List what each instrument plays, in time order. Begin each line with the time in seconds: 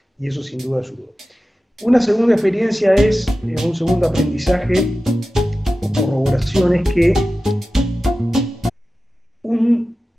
0.59 closed hi-hat
1.19 closed hi-hat
1.78 closed hi-hat
2.37 closed hi-hat
2.97 fingered electric bass A#1, nylon-string guitar C#4, kick, closed hi-hat, shekere
3.27 muted nylon-string guitar stroke, kick, closed hi-hat, shekere
3.43 fingered electric bass A#2
3.57 muted nylon-string guitar stroke, closed hi-hat, shekere
3.87 fingered electric bass A#1, nylon-string guitar F4, closed hi-hat, shekere
4.03 closed hi-hat
4.15 fingered electric bass D#2, nylon-string guitar C#4, closed hi-hat, shekere
4.46 nylon-string guitar F4, muted fingered electric bass stroke, kick, closed hi-hat, shekere
4.64 fingered electric bass A#1
4.75 nylon-string guitar D#4, closed hi-hat, shekere
5.05 fingered electric bass A#2, nylon-string guitar C#4, closed hi-hat, shekere
5.22 closed hi-hat
5.35 fingered electric bass G#1, nylon-string guitar G#4, kick, closed hi-hat, shekere
5.65 nylon-string guitar F4, kick, closed hi-hat, shekere
5.82 fingered electric bass G#2, closed hi-hat
5.94 nylon-string guitar D#4, closed hi-hat, shekere
6.25 fingered electric bass G#1, nylon-string guitar F4, closed hi-hat, shekere
6.42 kick, closed hi-hat
6.54 fingered electric bass C2, nylon-string guitar D#4, closed hi-hat, shekere
6.85 nylon-string guitar G#4, muted fingered electric bass stroke, kick, closed hi-hat, shekere
7.01 fingered electric bass G#1, closed hi-hat
7.15 nylon-string guitar G4, kick, closed hi-hat, shekere
7.44 fingered electric bass G#2, nylon-string guitar G#4, closed hi-hat, shekere
7.62 closed hi-hat
7.75 fingered electric bass A#1, nylon-string guitar C#4, kick, closed hi-hat, shekere
8.04 nylon-string guitar F4, kick, closed hi-hat, shekere
8.19 fingered electric bass A#2
8.33 nylon-string guitar C#4, closed hi-hat, shekere
8.63 fingered electric bass A#1, nylon-string guitar F4, closed hi-hat, shekere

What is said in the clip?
y eso sin duda ayudó. Una segunda experiencia es, eh, un segundo aprendizaje o corroboración es que un